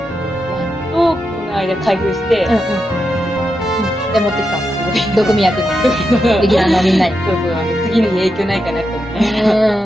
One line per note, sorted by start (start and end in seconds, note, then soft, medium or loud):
0.00 1.46 F5 medium
0.08 0.18 F1 medium
0.08 0.76 F2 loud
0.08 0.18 F2 medium
0.08 1.47 C4 medium
0.08 0.56 A4 medium
0.08 0.78 C5 loud
0.08 0.81 C5 medium
0.08 0.80 C5 medium
0.08 1.50 A5 medium
0.33 0.41 F1 medium
0.33 0.42 F2 medium
0.56 0.64 F1 medium
0.56 0.66 F2 medium
0.56 1.02 F4 medium
0.80 0.88 F1 medium
0.80 0.88 F2 medium
0.80 1.03 A4 medium
0.80 1.03 A4 loud
0.80 0.88 A4 medium
0.80 1.04 A4 medium
1.02 1.12 F1 medium
1.02 1.12 F2 medium
1.02 1.48 F4 loud
1.02 1.49 F4 medium
1.02 1.50 F4 medium
1.02 1.51 F4 medium
1.02 1.49 A4 medium
1.27 1.35 F1 medium
1.27 1.36 F2 medium
1.49 1.59 D#2 medium
1.49 2.87 D#4 medium
1.49 1.96 F#4 loud
1.49 1.97 F#4 medium
1.49 1.96 F#4 medium
1.49 1.96 F#4 loud
1.49 1.95 G#4 medium
1.49 2.90 F#5 medium
1.49 3.33 A#5 medium
1.74 1.82 D#2 medium
1.74 1.83 D#2 medium
1.95 2.05 D#2 medium
1.95 2.07 D#2 medium
1.95 2.43 F#4 medium
1.95 2.43 A#4 loud
1.95 2.43 A#4 medium
1.95 2.43 A#4 loud
1.95 2.45 A#4 loud
2.20 2.28 D#2 medium
2.20 2.29 D#2 medium
2.42 2.52 D#2 medium
2.42 2.53 D#2 medium
2.42 2.90 D#4 medium
2.42 2.88 C#5 loud
2.42 2.89 C#5 loud
2.67 2.75 D#2 medium
2.67 2.76 D#2 medium
2.89 2.98 F1 medium
2.89 2.98 F2 loud
2.89 3.33 F2 loud
2.89 3.35 C#4 medium
2.89 3.36 C#4 loud
2.89 3.58 C5 loud
2.89 3.59 C5 loud
2.89 4.28 F5 medium
3.13 3.21 F1 medium
3.13 3.21 F2 loud
3.36 3.45 F1 loud
3.36 3.44 F2 loud
3.36 4.14 C4 loud
3.36 3.83 C4 medium
3.36 4.27 C6 loud
3.58 3.68 F1 loud
3.58 3.68 F2 loud
3.58 3.82 A4 loud
3.58 3.83 A4 loud
3.58 3.82 A4 loud
3.81 3.92 F1 loud
3.81 3.91 F2 loud
3.81 4.28 A4 loud
3.81 3.98 C5 loud
3.81 3.90 C5 loud
3.81 3.98 C5 loud
3.97 4.03 C#5 loud
3.97 4.05 C#5 loud
3.97 4.13 C#5 loud
3.97 4.14 C#5 loud
4.06 4.14 F1 medium
4.06 4.15 F2 medium
4.12 4.28 D#5 loud
4.12 4.20 D#5 loud
4.12 4.29 D#5 loud
4.12 4.30 D#5 loud
4.27 5.64 C#2 loud
4.27 5.65 C#2 loud
4.27 4.47 C#4 loud
4.27 4.74 G#4 loud
4.27 5.21 F5 loud
4.27 4.45 F5 loud
4.27 5.20 F5 loud
4.27 4.93 F5 loud
4.27 5.06 F5 loud
4.27 4.51 G#5 loud
4.75 5.22 F4 loud
5.20 5.68 C#4 loud
5.20 5.30 F#4 loud
5.20 5.36 F#5 loud
5.20 5.37 F#5 loud
5.36 5.52 F5 loud
5.36 5.51 F5 loud
5.36 5.53 F5 loud
5.52 6.13 D#5 loud
5.52 6.16 D#5 loud
5.52 6.15 D#5 loud
5.52 6.14 D#5 loud
5.68 7.08 D#2 loud
5.68 7.09 D#2 loud
5.68 6.60 C4 loud
5.68 5.85 D#4 loud
5.68 5.85 F#5 loud
5.68 5.90 C6 loud
6.12 6.37 C5 loud
6.12 6.38 C5 loud
6.12 6.23 C5 loud
6.16 6.39 C5 loud
6.61 7.07 D#4 loud
7.07 8.46 F1 medium
7.07 7.74 F2 loud
7.07 8.47 F2 loud
7.07 7.54 C4 loud
7.07 7.52 D#4 medium
7.07 7.51 F4 loud
7.07 7.56 F4 loud
7.07 7.51 F5 medium
7.07 7.52 A#5 medium
7.54 8.01 D#4 medium
7.54 8.02 F4 loud
7.54 8.01 A#4 loud
7.54 8.02 A#4 loud
7.54 8.01 A#4 loud
7.54 8.01 F5 medium
7.54 8.01 A#5 medium
8.01 8.52 D#4 medium
8.01 8.49 D#4 medium
8.01 8.17 C5 loud
8.01 8.09 C5 loud
8.01 8.18 C5 loud
8.01 8.48 F5 medium
8.01 8.50 A5 medium
8.17 8.33 F4 medium
8.17 8.34 F4 medium
8.33 8.51 A4 medium
8.33 8.39 A4 medium
8.33 8.49 A4 loud
8.33 8.49 A4 medium
8.47 9.71 A#1 medium
8.47 9.17 A#2 loud
8.47 9.72 A#2 medium
8.47 9.66 C#4 medium
8.47 9.68 C#4 medium
8.47 9.64 A#4 loud
8.47 9.68 A#4 medium
8.47 9.66 A#4 medium
8.47 9.66 A#4 loud
8.47 9.66 F5 medium
8.47 9.68 A#5 medium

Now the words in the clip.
やっと、この間開封して、うん。うんで、持ってきたんだ毒味役に。劇団のみんなに。そうそう、あの、次の日影響ないかなって思いながら。